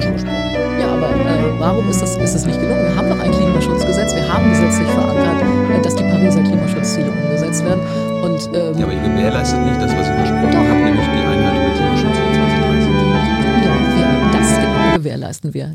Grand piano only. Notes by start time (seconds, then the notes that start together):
0.00 B1
0.27 D4
0.55 B4
0.83 F#4
1.11 A#1
1.38 C#4
1.65 C#5
1.92 F#4
2.20 B1
2.47 B3
2.74 D5
3.01 F#4
3.28 D2
3.54 B3
3.81 D5
4.07 F#4
4.33 F#2
4.61 A3
4.88 D5
5.15 F#4
5.42 G2
5.69 B3
5.97 D5
6.24 D4
6.52 A2
6.82 A3
7.10 D5
7.38 D4
7.67 A2
7.95 A3
8.22 C#5
8.51 E4
8.79 D2
8.93 F#4
9.06 A2
9.20 A3
9.34 D2
9.48 F#4
9.62 A2
9.76 A3
9.89 D2
10.03 F#4
10.17 A2
10.30 A3
10.43 D2
10.57 F#4
10.71 A2
10.84 A3
10.97 D2
11.11 G4
11.25 D3
11.38 G3
11.52 D2
11.65 G4
11.79 D3
11.92 G3
12.05 D2
12.19 G4
12.32 D3
12.44 G3
12.58 D2
12.72 G4
12.87 D3
13.00 G3
13.13 C#2
13.27 E4
13.40 C#3
13.54 G3
13.68 C#2
13.81 E4
13.95 C#3
14.08 G3
14.22 C#2
14.36 E4
14.49 C#3
14.63 G3
14.76 C#2
14.89 E4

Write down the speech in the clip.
schon besprochen. Ja, aber äh, warum ist das ist es nicht gelungen? Wir haben doch ein Klimaschutzgesetz, wir haben gesetzlich verankert, äh, dass die Pariser Klimaschutzziele umgesetzt werden und ähm, Ja, aber ihr gewährleistet nicht das, was ihr versprochen doch. habt, nämlich die Einhaltung der Klimaschutzziele 2030 im Koalitionsvertrag. Doch, wir das genau gewährleisten wir.